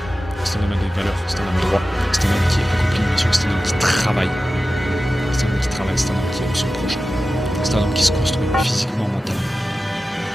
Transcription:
Already playing: A#1 F2 A#4
4.82 A#1 F2 D#4
6.33 A#4
7.32 C#6
8.54 C4

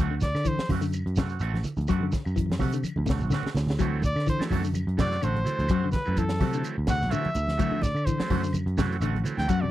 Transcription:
0.00 D2 A3 C4 F#4
0.11 D3
0.21 D5, kick, snare, closed hi-hat, high conga, shekere
0.35 D3, muted clean electric guitar stroke, snare, claves, shekere
0.45 E3 C5, muted clean electric guitar stroke, kick, closed hi-hat, shekere
0.58 snare, high conga
0.69 F#2 F#3 A3 C4 F#4, kick, open hi-hat, high conga, low conga, claves, shekere
0.81 D3, muted clean electric guitar stroke, shekere
0.93 closed hi-hat, claves, shekere
1.06 F#2, muted clean electric guitar stroke, closed hi-hat
1.16 C3 A3 C4 F#4, kick, snare, closed hi-hat, high conga, shekere
1.29 C4 F#4, closed hi-hat, shekere
1.40 A1 A3 C4 F#4, closed hi-hat, claves, shekere
1.54 snare, closed hi-hat, high conga
1.64 muted clean electric guitar stroke, closed hi-hat, low conga, shekere
1.77 D2, muted clean electric guitar stroke, high conga, shekere
1.81 closed hi-hat
1.88 F#2 F#3 A3 C4 F#4, kick, closed hi-hat, claves, shekere
2.01 D3, high conga
2.11 muted clean electric guitar stroke, muted picked electric bass stroke, kick, snare, closed hi-hat, high conga, shekere
2.25 F#2, muted clean electric guitar stroke, claves, shekere
2.36 E3, muted clean electric guitar stroke, kick, closed hi-hat, shekere
2.50 muted clean electric guitar stroke, snare, closed hi-hat, high conga
2.59 C3 F#3 A3 F#4, muted clean electric guitar stroke, kick, open hi-hat, high conga, low conga, claves, shekere
2.73 D3, muted clean electric guitar stroke, closed hi-hat, shekere
2.84 closed hi-hat, high conga, claves, shekere
2.96 D2, muted clean electric guitar stroke, high conga
3.06 C3 A3 C4 F#4, kick, snare, closed hi-hat, low conga, shekere
3.19 C2 F#4, low conga, shekere
3.24 C4
3.30 D3 A3 C4 F#4, snare, low conga, claves, shekere
3.43 muted picked electric bass stroke, snare, low conga
3.55 D2, muted clean electric guitar stroke, snare, low conga, shekere
3.67 muted clean electric guitar stroke, snare, low conga, shekere
3.78 D2 E3 F#3 A3 C4 F#4, muted clean electric guitar stroke, kick, closed hi-hat, claves, shekere
4.02 D5, muted clean electric guitar stroke, kick, closed hi-hat, high conga, shekere
4.16 D3, muted clean electric guitar stroke, snare, claves, shekere
4.27 E3 C5, muted clean electric guitar stroke, kick, closed hi-hat, shekere
4.38 E3 F#3 A3 D4, snare, high conga
4.51 F#2 F#3 A3 C4 F#4, kick, open hi-hat, high conga, low conga, claves, shekere
4.64 D3, muted clean electric guitar stroke, shekere
4.74 closed hi-hat, high conga, claves, shekere
4.87 F#2, muted clean electric guitar stroke, closed hi-hat
4.97 C3 E3 F#3 A3 C4 F#4 D5, kick, snare, closed hi-hat, high conga, shekere
5.11 C4 F#4, snare, closed hi-hat, shekere
5.21 A1 D3 A3 C4 F#4 C5, closed hi-hat, claves, shekere
5.35 closed hi-hat, high conga
5.44 E3 F#3 A3 C4, muted clean electric guitar stroke, closed hi-hat, low conga, shekere
5.59 D2, muted clean electric guitar stroke, closed hi-hat, high conga, shekere
5.69 F#2 F#3 A3 C4 F#4, kick, closed hi-hat, claves, shekere
5.84 D3
5.92 B4, muted picked electric bass stroke, kick, snare, closed hi-hat, high conga, shekere
6.05 F#2 E3 F#3 A3 C4, muted clean electric guitar stroke, claves, shekere
6.17 E3 A4, muted clean electric guitar stroke, kick, closed hi-hat, shekere
6.29 snare, closed hi-hat
6.39 C3 F#3 A3 C4 F#4, kick, open hi-hat, high conga, low conga, claves, shekere
6.51 D3 E3 F#3 A3 C4, closed hi-hat, shekere
6.64 closed hi-hat, claves, shekere
6.76 D2, muted clean electric guitar stroke
6.87 C3 A3 C4 F#4 F#5, kick, snare, closed hi-hat, high conga, shekere
6.99 C2 C4 F#4, snare, shekere
7.09 D3 E3 F#3 A3 C4 F#4 E5, closed hi-hat, shekere
7.13 claves
7.25 muted picked electric bass stroke, closed hi-hat, high conga
7.33 D2, muted clean electric guitar stroke, closed hi-hat, low conga, shekere
7.47 muted clean electric guitar stroke, snare, closed hi-hat, high conga, shekere
7.57 D2 E3 F#3 A3 C4 F#4, kick, closed hi-hat, claves, shekere
7.71 D3, high conga
7.82 D5, muted clean electric guitar stroke, kick, snare, closed hi-hat, high conga, shekere
7.95 D3, muted clean electric guitar stroke, claves, shekere
8.06 E3 C5, muted clean electric guitar stroke, kick, closed hi-hat, shekere
8.18 E3 F#3 A3 C4, snare, high conga
8.30 F#2 F#3 A3 F#4, kick, open hi-hat, high conga, low conga, claves, shekere
8.43 D3, muted clean electric guitar stroke, shekere
8.53 closed hi-hat, high conga, low conga, claves, shekere
8.66 F#2, muted clean electric guitar stroke, closed hi-hat
8.77 C3 E3 F#3 A3 C4 F#4, kick, snare, closed hi-hat, high conga, shekere
8.90 C4 F#4, closed hi-hat, shekere
9.01 A1 D3 A3 C4 F#4, closed hi-hat, claves, shekere
9.15 closed hi-hat, high conga
9.23 E3 F#3 A3 C4, muted clean electric guitar stroke, closed hi-hat, low conga, shekere
9.38 D2 G5, muted clean electric guitar stroke, snare, closed hi-hat, high conga, shekere
9.47 F#2 F#3 A3 C4 F#4 F#5, kick, closed hi-hat, claves, shekere
9.61 C3 D5, high conga

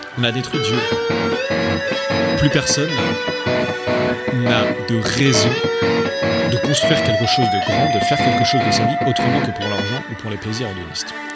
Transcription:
0.54 A4
0.73 A#4
0.91 muted overdriven electric guitar stroke
1.10 F#2 E3 A#3 C#4
1.32 C#5, muted overdriven electric guitar stroke
1.50 F#2 E3 A#3 C#4
1.88 C5, muted overdriven electric guitar stroke
1.93 C#5
2.10 F#2 E3 A#3 C#4
2.52 C5
2.69 muted overdriven electric guitar stroke
2.89 B4
2.98 F#2 E3 A#3 C#4
3.28 muted overdriven electric guitar stroke
3.46 B2 F#3 A3 D#4
3.68 muted overdriven electric guitar stroke
3.87 B2 F#3 A3 D#4
4.28 muted overdriven electric guitar stroke
4.46 B2 F#3 A3 D#4
5.05 muted overdriven electric guitar stroke
5.26 A4
5.34 B2 F#3 A3 D#4
5.47 A#4
5.64 muted overdriven electric guitar stroke
5.82 F#2 E3 A#3 C#4
6.05 C#5, muted overdriven electric guitar stroke
6.23 F#2 E3 A#3 C#4
6.63 E5, muted overdriven electric guitar stroke
6.83 F#2 E3 A#3 C#4
7.24 F#5
7.42 muted overdriven electric guitar stroke
7.63 F5
7.72 F#2 E3 A#3 C#4
8.01 muted overdriven electric guitar stroke
8.19 C#3 G#3 B3 F4
8.41 muted overdriven electric guitar stroke
8.60 C#3 G#3 B3 F4
9.01 muted overdriven electric guitar stroke
9.19 C#3 G#3 B3 F4
9.62 B4
9.78 muted overdriven electric guitar stroke

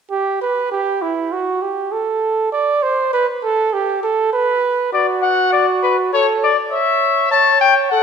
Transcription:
0.11 G4
0.41 B4
0.71 G4
1.02 E4
1.32 F#4
1.62 G4
1.92 A4
2.52 D5
2.83 C5
3.13 B4
3.43 A4
3.73 G4
4.03 A4
4.33 B4
4.93 F#4 D5
5.23 F#5
5.52 D5
5.83 B4
6.13 A4 C#5
6.43 D5
6.72 C#5 E5
7.31 C#5 A5
7.61 G5
7.91 A4 F#5

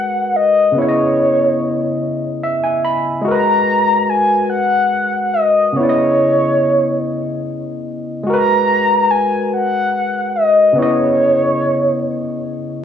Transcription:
Already playing: G#3 F#4 A#4 B4 F#5
0.36 D#5
0.72 C#3 B3
0.78 E4 C#5
0.89 D#5
2.43 E5
2.63 G#5
2.84 B5
3.21 G#3 F#4
3.26 A#4 A#5
3.31 B4
4.09 G#5
4.50 F#5
5.34 D#5
5.72 C#3 B3
5.76 E4 C#5
5.83 D5
5.89 D#5
8.23 G#3 F#4
8.27 A#4 A#5
8.33 B4
9.11 G#5
9.54 F#5
10.36 D#5
10.73 C#3 B3
10.78 E4 C#5
10.83 D#5

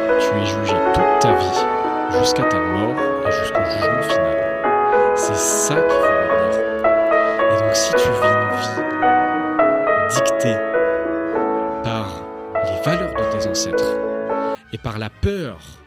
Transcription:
Already playing: A2 E3 C#5 E5
0.09 C#4 B4
0.40 E3
0.69 C#4 A4
0.85 F#4
0.99 A3 G#4
1.28 B2 F#4
1.56 B3 A4
1.84 D#4
2.13 B3 B4
2.41 D#4 D#5
2.71 F#3
2.97 C#3 C#5
3.25 A3 D#5
3.55 E4 E5
3.82 A3 D#5
4.09 E4 C#5
4.38 E3
4.64 B2 G#4
4.92 G#3 B4
5.22 E4
5.50 G#3
5.76 E4 B4
5.90 C#5
6.03 E3 D#5
6.29 A2 C#5
6.58 A3
6.84 E4 E5
7.11 A3 D#5
7.39 E4 C#5
7.68 E3
7.93 B2 B4
8.22 F#3 D#5
8.50 B3
8.77 D#4
9.02 B3 F#5
9.33 D#3
9.59 C#3 E5
9.87 A3 D#5
10.16 E4 C#5
10.46 A3
10.74 E4 B4
11.05 E3
11.32 A2 E3 B3 C#4 A4
12.55 E5
12.86 D#5
13.15 A2 C#5
13.45 E3
13.73 A3 C#4 B4
14.03 A3
14.29 A3 C#4 A4

